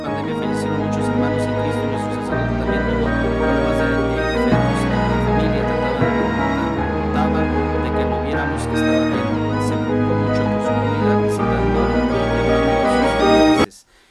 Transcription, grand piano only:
0.07 G#2
0.27 D#3
0.43 G#3
0.63 B3
0.82 D#4
1.00 G#4
1.19 B4
1.38 D#5
1.57 B4
1.75 G#4
1.94 D#4
2.12 B3
2.30 A#1
2.49 A#2
2.67 G3
2.86 A#3
3.06 D#4
3.24 G4
3.40 A#4
3.61 D#5
3.79 A#4
3.98 G4
4.16 D#4
4.35 A#3
4.52 B1
4.71 B2
4.90 G#3
5.09 D#4
5.26 G#4
5.46 D#4
5.63 D#5
5.83 G#5
6.01 C#2
6.19 G#2
6.38 C#4
6.57 E4
6.77 D#2
6.95 D#3
7.13 B3
7.35 D#4
7.55 G#4
7.74 B4
7.94 D#5
8.12 G#5
8.33 D#2
8.52 A#2
8.71 A#3
8.92 D#4
9.13 G#2
9.32 D#3
9.52 B3
9.70 D#4
9.89 G#4
10.10 B4
10.27 D#5
10.46 G#5
10.65 D#5
10.82 B4
11.03 G#4
11.20 D#4
11.40 A#2
11.59 G3
11.75 A#3
11.93 D#4
12.14 G4
12.31 A#4
12.48 D#5
12.67 G5
12.85 D#5
13.04 A#4
13.22 G4
13.40 D#4
13.59 E2

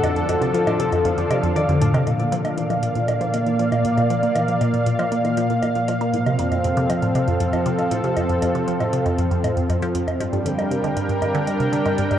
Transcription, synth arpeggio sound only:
0.03 F2
0.16 F2
0.29 F2
0.41 C3
0.54 F3
0.67 A2
0.80 C3
0.92 F2
1.05 F2
1.18 F2
1.31 C3
1.43 F2
1.56 D#3
1.69 F2
1.81 A2
1.94 C3
2.07 A#2
2.20 A#2
2.32 F3
2.45 A#3
2.58 E3
2.70 F3
2.83 A#2
2.96 A#2
3.09 A#2
3.21 F3
3.34 A#3
3.46 E3
3.59 F3
3.72 A#2
3.85 A#2
3.97 A#2
4.10 F3
4.23 A#3
4.36 E3
4.48 F3
4.61 A#2
4.74 A#2
4.86 A#2
4.99 F3
5.12 A#3
5.24 E3
5.37 F3
5.50 A#2
5.63 A#2
5.76 A#2
5.88 F3
6.01 A#3
6.13 A2
6.26 C3
6.39 F2
6.52 F2
6.64 F2
6.77 C3
6.90 F3
7.02 A2
7.15 C3
7.28 F2
7.41 F2
7.53 F2
7.66 C3
7.79 F3
7.91 A2
8.04 C3
8.17 F2
8.30 F2
8.42 F2
8.55 C3
8.68 F3
8.81 A2
8.93 C3
9.06 F2
9.18 F2
9.31 F2
9.44 A2
9.56 F2
9.69 F2
9.82 F3
9.95 F2
10.07 F2
10.20 G2
10.33 G2
10.46 D3
10.58 G3
10.71 C3
10.84 D3
10.97 G2
11.09 G2
11.22 G2
11.35 D3
11.47 G3
11.60 C3
11.73 D3
11.86 G2
11.99 G2
12.11 G2

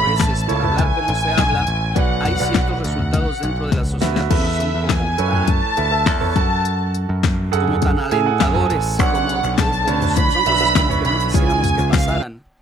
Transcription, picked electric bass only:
0.06 A1
0.50 C#2
1.09 A1
1.38 B1
1.67 A1
1.96 B1
2.41 B1
2.85 D2
3.43 B1
3.72 C#2
4.02 D2
4.31 E2
4.75 E2
5.19 F#2
5.78 D2
6.07 E2
6.36 F#2
7.09 F#2
7.53 F#2
8.12 A2
8.41 F#2
8.70 A1
8.99 B1
9.44 B1
9.88 D2
10.46 B1
10.75 C#2
11.05 B1
11.34 C#2
11.78 C#2

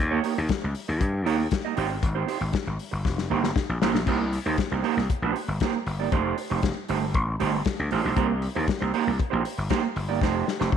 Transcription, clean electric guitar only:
0.11 A#3 D#4 G4 C#5
0.24 A#3 D#4 G4 C#5
0.36 muted clean electric guitar stroke
0.50 muted clean electric guitar stroke
0.62 muted clean electric guitar stroke
0.88 muted clean electric guitar stroke
1.01 muted clean electric guitar stroke
1.12 muted clean electric guitar stroke
1.26 A#3 D#4 G4 C#5
1.38 muted clean electric guitar stroke
1.52 muted clean electric guitar stroke
1.65 A#3 D#4 G4 D#5
1.76 C4 D#4 G4 C5
1.89 muted clean electric guitar stroke
2.03 muted clean electric guitar stroke
2.15 C4 D#4 G4 C5
2.27 C4 D#4 G4 C5
2.40 muted clean electric guitar stroke
2.52 muted clean electric guitar stroke
2.66 muted clean electric guitar stroke
2.91 muted clean electric guitar stroke
3.05 muted clean electric guitar stroke
3.17 muted clean electric guitar stroke
3.30 A#3 D#4 G4 C5
3.43 muted clean electric guitar stroke
3.70 muted clean electric guitar stroke
3.82 A#3 D#4 G4 C5
3.94 muted clean electric guitar stroke
4.08 A#3 D#4 G4 C5
4.21 muted clean electric guitar stroke
4.33 muted clean electric guitar stroke
4.46 A#3 D#4 G4 C5
4.59 muted clean electric guitar stroke
4.71 A#3 D#4 G4 C5
4.83 A#3 D#4 G4 C5
4.97 muted clean electric guitar stroke
5.10 muted clean electric guitar stroke
5.24 A#3 D#4 G4 C5
5.37 muted clean electric guitar stroke
5.50 muted clean electric guitar stroke
5.62 A#3 D#4 G4 C5
5.75 muted clean electric guitar stroke
5.87 muted clean electric guitar stroke
6.00 A#3 D#4 G4 D5
6.12 A3 D#4 G4 C5
6.38 muted clean electric guitar stroke
6.50 A3 D#4 G4 C5
6.75 muted clean electric guitar stroke
6.89 A3 D#4 G4 C5
7.01 muted clean electric guitar stroke
7.15 muted clean electric guitar stroke
7.27 muted clean electric guitar stroke
7.40 A3 D#4 G4 C5
7.53 muted clean electric guitar stroke
7.66 muted clean electric guitar stroke
7.79 muted clean electric guitar stroke
7.91 A3 D#4 G4 C5
8.04 A3 D#4 G4 C5
8.16 A#3 D#4 G4 C5
8.29 muted clean electric guitar stroke
8.42 muted clean electric guitar stroke
8.55 A#3 D#4 G4 C5
8.68 muted clean electric guitar stroke
8.80 A#3 D#4 G4 C5
8.94 A#3 D#4 G4 C5
9.06 muted clean electric guitar stroke
9.19 muted clean electric guitar stroke
9.30 A#3 D#4 G4 C5
9.44 muted clean electric guitar stroke
9.58 muted clean electric guitar stroke
9.70 A#3 D#4 G4 C5
9.84 muted clean electric guitar stroke
9.96 muted clean electric guitar stroke
10.09 A#3 D#4 G4 D5
10.22 A3 D#4 G4 C5
10.47 muted clean electric guitar stroke
10.60 A3 D#4 G4 C5
10.72 muted clean electric guitar stroke

